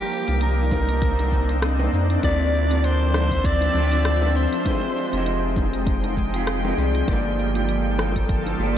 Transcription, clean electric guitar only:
2.21 C4 E4 F4 A4 D5
2.67 C4 E4 F4
2.73 A4 D5
3.71 C4 F4
3.76 A4 D5
4.64 C4 F4 G4 G#4 D#5
5.10 C4 F4 G4
5.15 G#4 D#5
6.33 C4 F4 G4 G#4 F5
6.63 C4 F4 G4 G#4 D#5
6.77 C4 F4 G4 G#4 D5
7.07 A#3 F4 G4 A4 D5
7.52 A#3 F4 G4
7.58 A4 D5
8.56 A#3 F4 G4
8.62 A4 D5

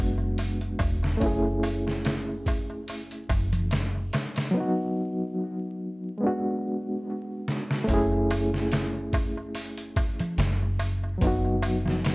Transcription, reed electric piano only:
Already playing: G#3 B3 D4 F#4
1.17 A3 C#4
1.23 E4 G#4
4.51 F#3 B3
4.57 D#4 F#4
6.18 G#3 B3
6.24 D4 F#4
7.84 A3 C#4
7.91 E4 G#4
11.18 F#3 B3
11.24 D#4 F#4

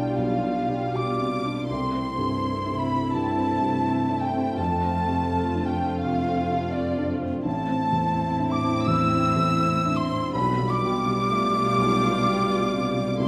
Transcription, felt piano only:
Already playing: B1 B2 D4 E4
0.19 B1
0.43 B2
0.70 D4
0.94 B2
1.19 C3
1.45 D4
1.70 C2
1.94 C4
2.18 G2
2.42 C4
2.66 D4
2.89 C4
3.14 G2
3.37 C4
3.61 G2
3.86 C4
4.09 D4
4.33 C4
4.57 F2
4.82 C4
5.07 C3
5.31 C4
5.55 D4
5.79 C4
6.03 C3
6.27 C4
6.50 C3
6.74 C4
6.98 D4
7.22 C4
7.45 A1
7.69 C4
7.93 E2
8.15 C4
8.39 D4
8.63 C4
8.87 E2
9.11 C4
9.37 E2
9.61 C4
9.86 D4
10.10 C4
10.35 B1
10.58 G3
10.83 B2
11.06 G3
11.30 A3
11.54 G3
11.78 B1
12.02 B2
12.26 G3
12.50 B2
12.73 C3
12.97 G3
13.20 C2

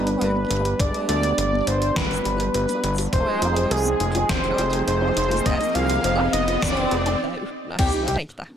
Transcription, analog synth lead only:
Already playing: B4
0.21 B4
0.80 D5
1.09 D5
1.67 C5
1.96 B4
2.54 B4
3.13 C5
3.71 G#4
4.29 C5
4.88 C5
5.46 D#5
5.74 F5
6.33 D#5
6.62 D5
7.79 G4
8.08 G4

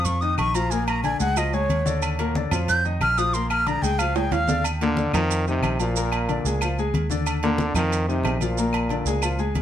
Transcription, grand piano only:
Already playing: F3 F4 F5
0.22 D#3 D#4 D#5
0.55 F3 F4 F5
0.71 A#2 A#3 A#4
1.04 D3 D4 D5
1.20 G#3 G#4 G#5
1.36 F3 F4 F5
1.53 G#3 G#4 G#5
1.85 D3 D4 D5
2.19 A#2 A#3 A#4
2.36 D3 D4 D5
2.52 F3 F4 F5
2.85 D#3 D#4 D#5
3.18 F3 F4 F5
3.34 A#2 A#3 A#4
3.67 D3 D4 D5
3.83 G#3 G#4 G#5
4.00 F3 F4 F5
4.16 G#3 G#4 G#5
4.49 D3 D4 D5
4.81 A#2 A#3 A#4
4.98 D3 D4 D5
5.14 F3 F4 F5
5.47 D#3 D#4 D#5
5.80 F3 F4 F5
5.96 A#2 A#3 A#4
6.29 D3 D4 D5
6.46 G#3 G#4 G#5
6.62 F3 F4 F5
6.79 G#3 G#4 G#5
7.11 D3 D4 D5
7.43 A#2 A#3 A#4
7.59 D3 D4 D5
7.76 F3 F4 F5
8.08 D#3 D#4 D#5
8.42 F3 F4 F5
8.58 A#2 A#3 A#4
8.90 D3 D4 D5
9.07 G#3 G#4 G#5
9.23 F3 F4 F5
9.39 G#3 G#4 G#5

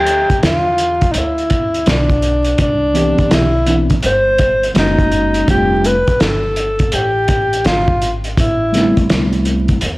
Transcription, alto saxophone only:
Already playing: G4
0.45 F4
1.12 D#4
1.17 E4
1.89 D4
2.61 D4
3.34 E4
4.06 C5
4.78 D#4
5.50 G4
5.86 B4
6.21 A4
6.94 G4
7.66 F4
8.39 E4

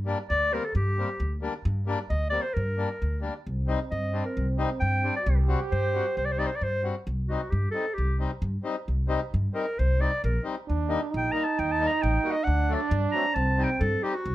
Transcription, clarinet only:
0.30 D5
0.54 A#4
0.65 A4
0.76 G4
2.10 D#5
2.30 D5
2.42 C5
2.54 A#4
3.91 D#5
4.25 A#4
4.80 G5
5.16 D5
5.71 C5
6.17 C5
6.25 D5
6.32 C5
6.39 D5
6.47 C5
6.55 D5
6.63 C5
7.28 F#4
7.50 G4
7.71 A4
7.94 G4
9.54 A#4
9.79 C5
10.01 D5
10.24 A#4
11.17 G5
11.32 A#5
11.44 A5
11.59 G5
11.72 A5
11.87 A#5
12.02 G5
12.32 D#5
12.44 F#5
12.74 D5
13.11 A#5
13.35 A5
13.63 G5
13.80 A4
14.03 G4
14.14 F#4

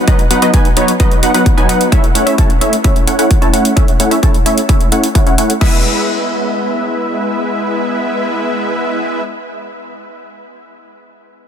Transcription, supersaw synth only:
0.07 F#3 B3 D#4 B4 D#5
0.31 F#3 B3 D#4 B4 F#5
0.42 F#3 B3 D#4 B4 D#5
0.54 F#3 B3 D#4 B4 G#5
0.77 F#3 B3 D#4 B4 C#5
1.00 F#3 B3 D#4 B4 D#5
1.23 F#3 B3 D#4 B4 F#5
1.34 F#3 B3 D#4 B4 F#5
1.57 F#3 B3 D#4 B4 G#5
1.69 F#3 B3 D#4 B4 F#5
1.92 A3 C#4 E4 C#5 E5
2.15 A3 C#4 E4 C#5 F#5
2.27 A3 C#4 E4 C#5 E5
2.38 A3 C#4 E4 C#5 A5
2.61 A3 C#4 E4 C#5 E5
2.84 A3 C#4 E4 C#5 E5
3.07 A3 C#4 E4 C#5 F#5
3.19 A3 C#4 E4 C#5 F#5
3.42 A3 C#4 E4 C#5 A5
3.53 A3 C#4 E4 C#5 F#5
3.76 A3 C#4 E4 C#5 E5
4.00 A3 C#4 E4 C#5 F#5
4.11 A3 C#4 E4 C#5 E5
4.23 A3 C#4 E4 C#5 A5
4.46 A3 C#4 E4 C#5 E5
4.69 A3 C#4 E4 C#5 E5
4.92 A3 C#4 E4 C#5 F#5
5.15 A3 C#4 E4 C#5 F#5
5.27 A3 C#4 E4 C#5 F#5
5.38 A3 C#4 E4 C#5 F#5
5.61 G#3 B3 E4 B4 E5

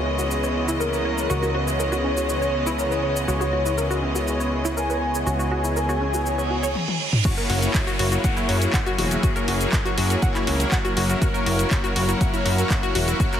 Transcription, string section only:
Already playing: C#3 E3 G#3 B3 D#5
7.25 F#3 C#4 E4 G#4 A#4
11.22 F#4

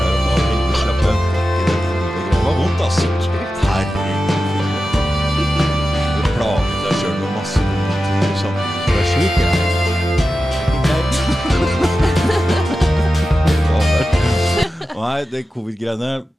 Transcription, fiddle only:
Already playing: D5
1.01 C5
1.34 C5
2.33 A4
2.65 G4
3.65 G4
3.96 A4
4.60 D5
6.23 B4
6.56 D5
7.22 B4
8.57 D5
8.89 F5
10.20 E5
10.86 D5
11.52 C5
11.84 A4
12.50 A#4
13.80 D#5
14.14 F5

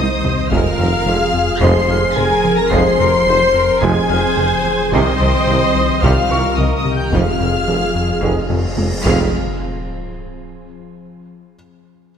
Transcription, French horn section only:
Already playing: D#4
0.53 F4
1.62 C5
2.17 G#4
2.58 A#4
2.73 C5
3.81 G#4
4.93 C4
6.04 F4
6.59 D#4
6.78 D#4
6.94 G4
7.13 F4
9.06 F4

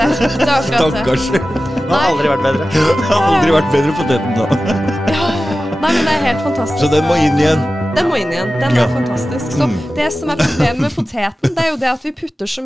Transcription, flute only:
2.02 B5
2.76 C6
3.01 B5
3.50 A5
4.00 G5
4.24 F#5
4.49 G5
5.96 E5
6.70 F#5
6.95 G5
7.44 E5
7.93 D#5

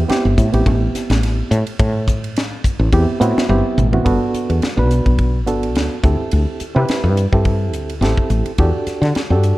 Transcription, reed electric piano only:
0.09 B3 C4 E4 G4
0.52 B3 C4 E4 G4
2.92 B3 C4 E4 G4
3.20 B3 C4 E4 F#4
3.49 B3 C4 E4 G4
3.92 B3 C4 E4 F#4
4.05 B3 D4 F#4 A4
4.77 B3 D4 F#4 B4
5.47 B3 D4 F#4 A4
6.03 C4 E4 G4 A4
6.75 C4 E4 G4 B4
7.32 C4 E4 G4 A4
8.02 C4 E4 G4 A4
8.58 D4 F#4 G4 A4
9.30 D4 F#4 G4 A4

